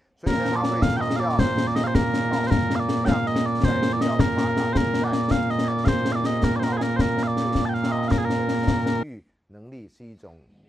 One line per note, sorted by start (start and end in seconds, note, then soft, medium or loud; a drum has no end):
0.26 9.04 A#2 medium
0.26 9.04 A#3 medium
0.26 0.56 A#4 medium
0.26 concert bass drum medium
0.26 snare medium
0.45 snare medium
0.56 0.63 D5 medium
0.63 0.82 D5 loud
0.63 snare medium
0.82 0.97 F5 loud
0.82 concert bass drum medium
0.82 snare loud
0.97 1.01 G5 medium
1.01 1.16 D#5 medium
1.01 snare soft
1.10 snare medium
1.16 1.39 D5 medium
1.16 1.20 F5 medium
1.29 snare soft
1.39 1.67 C5 medium
1.39 concert bass drum medium
1.39 snare loud
1.58 snare medium
1.67 1.76 D5 medium
1.76 1.84 D#5 loud
1.76 snare medium
1.84 1.95 C5 medium
1.84 1.87 F5 medium
1.95 2.47 A#4 medium
1.95 concert bass drum medium
1.95 snare loud
2.14 snare medium
2.32 snare medium
2.47 2.76 A#4 medium
2.47 2.50 C5 medium
2.51 concert bass drum medium
2.51 snare loud
2.70 snare medium
2.76 2.80 F5 medium
2.80 2.89 D5 medium
2.89 3.05 D5 medium
2.89 snare medium
3.05 3.27 F5 loud
3.05 3.08 G5 loud
3.05 concert bass drum medium
3.05 snare loud
3.26 3.46 D#5 medium
3.26 snare soft
3.36 snare medium
3.46 3.65 D5 medium
3.54 snare soft
3.63 3.93 C5 medium
3.63 concert bass drum medium
3.63 snare loud
3.83 snare medium
3.93 4.02 D5 medium
4.01 4.20 D#5 loud
4.01 snare medium
4.19 4.73 A#4 medium
4.19 concert bass drum medium
4.19 snare loud
4.38 snare medium
4.57 snare medium
4.73 4.77 C5 medium
4.73 concert bass drum medium
4.73 snare loud
4.77 5.04 A#4 medium
4.94 snare medium
5.04 5.12 D5 medium
5.12 5.31 D5 medium
5.12 snare medium
5.31 5.50 F5 medium
5.31 concert bass drum medium
5.31 snare loud
5.49 5.68 D#5 medium
5.49 snare soft
5.59 snare medium
5.68 5.85 D5 medium
5.78 snare soft
5.85 6.12 C5 medium
5.85 5.88 F5 medium
5.85 concert bass drum medium
5.85 snare loud
6.05 snare medium
6.12 6.26 D5 medium
6.12 6.16 F5 medium
6.24 6.44 D#5 medium
6.24 snare medium
6.43 6.56 A#4 medium
6.43 concert bass drum soft
6.43 snare medium
6.56 6.63 C5 medium
6.56 6.59 D5 medium
6.62 6.73 A#4 medium
6.62 snare medium
6.73 6.77 C5 medium
6.77 6.82 G#4 medium
6.77 snare medium
6.82 6.96 A#4 medium
6.96 7.01 C5 medium
6.96 concert bass drum soft
6.96 snare medium
7.01 7.23 A#4 medium
7.18 snare medium
7.23 7.27 F5 medium
7.27 7.36 D5 medium
7.36 7.65 D5 medium
7.36 snare medium
7.55 concert bass drum soft
7.55 snare medium
7.65 7.74 G5 medium
7.65 7.69 A5 medium
7.74 7.92 F5 medium
7.74 snare soft
7.84 snare medium
7.92 8.08 D#5 medium
8.02 snare soft
8.08 8.18 A#4 medium
8.08 8.11 F5 medium
8.08 concert bass drum medium
8.08 snare medium
8.18 8.25 G#4 medium
8.25 9.04 A#4 medium
8.30 snare medium
8.49 snare medium
8.67 concert bass drum medium
8.67 snare medium
8.86 snare medium